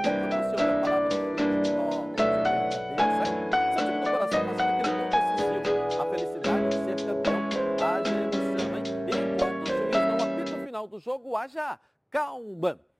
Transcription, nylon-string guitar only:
\new Staff \with { instrumentName = "Nylon-string guitar" } { \time 4/4 \key e \mixolydian \tempo 4 = 112 << { <e bes d'>8 r8 <e bes d'>4. <e bes d'>4. | <e a d'>4 r8 <e a d'>4. <e a d'>8 r8 | <fis b dis'>4 <fis b dis'>4 <b d' gis'>8 <b d' gis'>4. | \key a \major <gis cis' e'>4. <gis cis' e'>4. <gis cis' e'>8 <g cis'>8~ |
<g cis'>4 <g bes cis'>4. <g bes cis'>4. | } \\ { c2 g,2 | b,2 fis,2 | gis,2 e2 | a,2 e2 |
a,2 e2 | } >> }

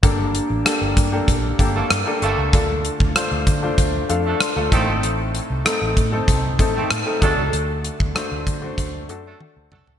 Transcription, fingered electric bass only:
\new Staff \with { instrumentName = "Fingered electric bass" } { \clef bass \time 4/4 \key g \minor \tempo 4 = 96 g,,8. a,,16 r16 g,,16 g,8 bes,,8 g,,8 g,16 r16 g,,16 cis,16 | d,8. d,16 r16 d,16 d8 d,8 f,8 r16 d,16 a,,16 aes,,16 | a,,8. c,16 r16 a,,16 a,8 c,8 a,,8 a,16 r16 d,16 cis,16 | d,8. d,16 r16 d,16 d8 d,8 fis,8 r16 d,16 c,16 cis,16 | }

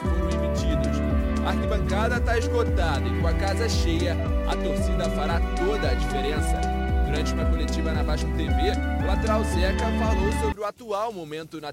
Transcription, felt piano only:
\new Staff \with { instrumentName = "Felt piano" } { \time 4/4 \key d \mixolydian \tempo 4 = 114 fis8 a8 c'8 d'8 c'8 a8 fis8 a8 | b8 d'8 b8 g8 e8 g8 b8 d'8 | b8 g8 fis8 g8 b8 d'8 b8 g8 | e8 g8 b8 c'8 b8 g8 b8 g8 |
c'8 d'8 c'8 a8 fis8 a8 c'8 d'8 | }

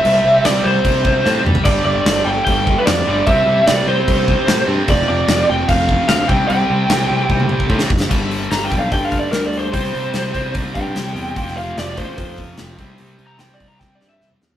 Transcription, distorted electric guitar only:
\new Staff \with { instrumentName = "Distorted electric guitar" } { \clef bass \time 4/4 \key c \major \tempo 4 = 148 <c g c'>2. <c g c'>8 r8 | <g, d g>2.~ <g, d g>8 <g, d g>8 | <c g c'>2.~ <c g c'>8 <c g c'>8 | <f, c f>2.~ <f, c f>8 <c g c'>8~ |
<c g c'>2. <c g c'>8 r8 | <g, d g>4. <g, d g>2~ <g, d g>8 | <c g c'>4. <c g c'>2~ <c g c'>8 | <f, c f>4. <f, c f>2 <c g c'>8~ |
<c g c'>4 <c g c'>2~ <c g c'>8 r8 | }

